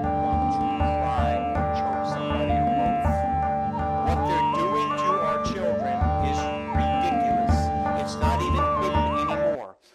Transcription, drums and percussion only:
0.04 tabla na, tabla ge
0.23 tabla te
0.32 tabla ge
0.42 tabla te
0.51 tabla te
0.61 tabla ke
0.71 tabla te
0.80 tabla na, tabla ge
0.99 tabla ge
1.18 tabla na, tabla ge
1.37 tabla te
1.55 tabla na, tabla ge
1.93 tabla na
2.12 tabla na
2.30 tabla na, tabla ge
2.48 tabla ge
2.67 tabla te
2.77 tabla te
2.86 tabla ke
2.96 tabla te
3.05 tabla na, tabla ge
3.23 tabla te
3.33 tabla ge
3.43 tabla na
3.79 tabla na, tabla ge
3.98 tabla te
4.07 tabla ge
4.16 tabla na
4.53 tabla tin
4.91 tabla na
5.09 tabla na
5.28 tabla na
5.46 tabla ke
5.64 tabla tin
6.01 tabla na, tabla ge
6.20 tabla ge
6.38 tabla na
6.75 tabla na, tabla ge
6.94 tabla te
7.12 tabla te
7.22 tabla te
7.31 tabla ke
7.40 tabla te
7.49 tabla na, tabla ge
7.86 tabla na
8.23 tabla na, tabla ge
8.40 tabla te
8.49 tabla ge
8.58 tabla na
8.77 tabla na
8.95 tabla na, tabla ge
9.31 tabla na

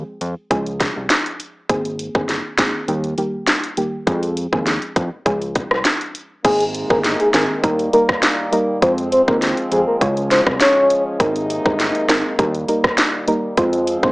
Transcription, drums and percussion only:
0.21 closed hi-hat
0.51 kick, closed hi-hat
0.66 closed hi-hat
0.80 kick, snare, closed hi-hat
1.10 snare, closed hi-hat
1.26 closed hi-hat
1.40 closed hi-hat
1.69 kick, closed hi-hat
1.85 closed hi-hat
1.99 closed hi-hat
2.15 kick
2.29 snare, closed hi-hat
2.58 kick, snare, closed hi-hat
2.88 closed hi-hat
3.04 closed hi-hat
3.18 closed hi-hat
3.47 snare, closed hi-hat
3.64 closed hi-hat
3.77 closed hi-hat
4.07 kick, closed hi-hat
4.23 closed hi-hat
4.37 closed hi-hat
4.53 kick
4.67 snare, closed hi-hat
4.82 closed hi-hat
4.96 kick, closed hi-hat
5.26 kick, closed hi-hat
5.42 closed hi-hat
5.55 kick, closed hi-hat
5.71 cross-stick
5.85 snare, closed hi-hat
6.01 closed hi-hat
6.15 closed hi-hat
6.45 kick, closed hi-hat, crash
6.60 closed hi-hat
6.75 closed hi-hat
6.90 kick
7.04 snare, closed hi-hat
7.20 closed hi-hat
7.34 snare, closed hi-hat
7.64 kick, closed hi-hat
7.79 closed hi-hat
7.93 closed hi-hat
8.09 kick, cross-stick
8.23 snare, closed hi-hat
8.53 closed hi-hat
8.82 kick, closed hi-hat
8.98 closed hi-hat
9.12 closed hi-hat
9.28 kick
9.42 snare, closed hi-hat
9.57 closed hi-hat
9.72 closed hi-hat
10.01 kick, closed hi-hat
10.17 closed hi-hat
10.31 snare, closed hi-hat
10.47 kick, cross-stick
10.60 snare, closed hi-hat
10.90 closed hi-hat
11.20 kick, closed hi-hat
11.36 closed hi-hat
11.50 closed hi-hat
11.66 kick
11.80 snare, closed hi-hat
11.95 closed hi-hat
12.09 snare, closed hi-hat
12.39 kick, closed hi-hat
12.55 closed hi-hat
12.68 closed hi-hat
12.84 kick, cross-stick
12.98 snare, closed hi-hat
13.28 closed hi-hat
13.57 kick, closed hi-hat
13.73 closed hi-hat
13.87 closed hi-hat
14.03 kick

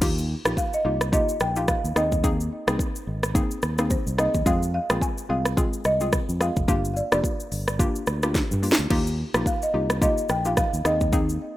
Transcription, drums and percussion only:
0.02 kick, crash, shaker
0.18 shaker
0.45 cross-stick, shaker
0.57 kick, shaker
0.73 shaker
1.01 cross-stick, shaker
1.13 kick, shaker
1.29 shaker
1.40 cross-stick, shaker
1.56 shaker
1.68 kick, cross-stick, shaker
1.85 shaker
1.96 cross-stick, shaker
2.12 kick, shaker
2.24 kick, shaker
2.40 shaker
2.68 cross-stick, shaker
2.79 kick, shaker
2.96 shaker
3.23 cross-stick, shaker
3.35 kick, shaker
3.51 shaker
3.62 cross-stick, shaker
3.78 cross-stick, shaker
3.90 kick, shaker
4.07 shaker
4.18 cross-stick, shaker
4.34 kick, shaker
4.46 kick, shaker
4.63 shaker
4.90 cross-stick, shaker
5.01 kick, shaker
5.18 shaker
5.45 cross-stick, shaker
5.57 kick, shaker
5.73 shaker
5.84 cross-stick, shaker
6.00 shaker
6.12 kick, cross-stick, shaker
6.29 shaker
6.41 cross-stick, shaker
6.56 kick, shaker
6.68 kick, shaker
6.85 shaker
6.97 shaker
7.12 cross-stick, shaker
7.24 kick, shaker
7.40 shaker
7.52 open hi-hat, shaker
7.68 cross-stick, shaker
7.79 kick, shaker
7.95 shaker
8.07 cross-stick, shaker
8.23 cross-stick, shaker
8.35 kick, snare, shaker
8.51 mid tom, shaker
8.63 open hi-hat, shaker
8.72 snare
8.79 shaker
8.90 kick, crash
9.07 shaker
9.34 cross-stick, shaker
9.46 kick, shaker
9.62 shaker
9.90 cross-stick, shaker
10.02 kick, shaker
10.18 shaker
10.29 cross-stick, shaker
10.45 shaker
10.57 kick, cross-stick, shaker
10.74 shaker
10.85 cross-stick, shaker
11.01 kick, shaker
11.13 kick, shaker
11.29 shaker

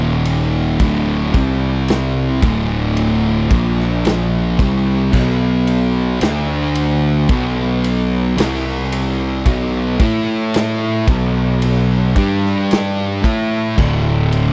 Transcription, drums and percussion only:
0.25 ride
0.80 kick, ride
1.34 kick, ride
1.88 snare, ride
2.42 kick, ride
2.97 ride
3.51 kick, ride
3.80 snare
4.05 snare, ride
4.59 kick, ride
5.13 kick, crash
5.67 ride
6.21 snare, ride
6.75 ride
7.29 kick, ride
7.84 ride
8.38 snare, ride
8.92 ride
9.46 kick, ride
10.00 kick, ride
10.54 snare, ride
11.08 kick, ride
11.62 ride
12.16 kick, ride
12.45 snare
12.71 snare, ride
13.24 kick, ride
13.78 kick, crash
14.32 ride

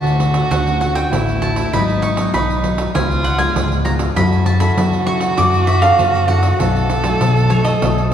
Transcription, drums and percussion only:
0.07 pandeiro
0.20 pandeiro
0.34 pandeiro
0.51 pandeiro
0.67 pandeiro
0.81 pandeiro
0.95 pandeiro
1.13 pandeiro
1.29 pandeiro
1.42 pandeiro
1.56 pandeiro
1.73 pandeiro
1.89 pandeiro
2.03 pandeiro
2.17 pandeiro
2.34 pandeiro
2.50 pandeiro
2.64 pandeiro
2.78 pandeiro
2.95 pandeiro
3.11 pandeiro
3.24 pandeiro
3.38 pandeiro
3.56 pandeiro
3.72 pandeiro
3.85 pandeiro
3.99 pandeiro
4.16 pandeiro
4.32 pandeiro
4.46 pandeiro
4.60 pandeiro
4.78 pandeiro
4.93 pandeiro
5.07 pandeiro
5.21 pandeiro
5.38 pandeiro
5.54 pandeiro
5.67 pandeiro
5.82 pandeiro
5.99 pandeiro
6.15 pandeiro
6.28 pandeiro
6.43 pandeiro
6.60 pandeiro
6.76 pandeiro
6.90 pandeiro
7.04 pandeiro
7.21 pandeiro
7.37 pandeiro
7.50 pandeiro
7.65 pandeiro
7.82 pandeiro
7.98 pandeiro

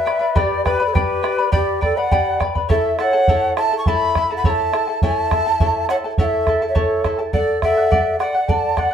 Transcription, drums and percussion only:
0.07 bombo rim
0.36 bombo low
0.66 bombo rim, bombo low
0.95 bombo low
1.24 bombo rim
1.52 bombo low
1.82 bombo low
2.12 bombo low
2.41 bombo rim, bombo low
2.55 bombo low
2.70 bombo low
2.99 bombo rim
3.28 bombo low
3.57 bombo rim
3.86 bombo low
4.15 bombo rim, bombo low
4.44 bombo low
4.74 bombo rim
5.02 bombo low
5.31 bombo rim, bombo low
5.60 bombo low
5.89 bombo rim
6.18 bombo low
6.47 bombo rim, bombo low
6.76 bombo low
7.04 bombo rim, bombo low
7.33 bombo low
7.62 bombo rim, bombo low
7.92 bombo low
8.20 bombo rim
8.49 bombo low
8.77 bombo rim, bombo low

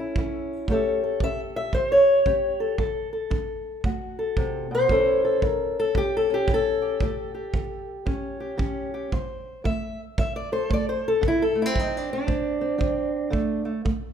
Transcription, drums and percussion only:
0.16 kick
0.68 kick
1.20 kick
1.73 kick
2.26 kick
2.78 kick
3.31 kick
3.84 kick
4.37 kick
4.89 kick
5.42 kick
5.95 kick
6.48 kick
7.00 kick
7.54 kick
8.07 kick
8.59 kick
9.12 kick
9.65 kick
10.18 kick
10.71 kick
11.23 kick
11.76 kick
12.28 kick
12.81 kick
13.33 kick
13.86 kick

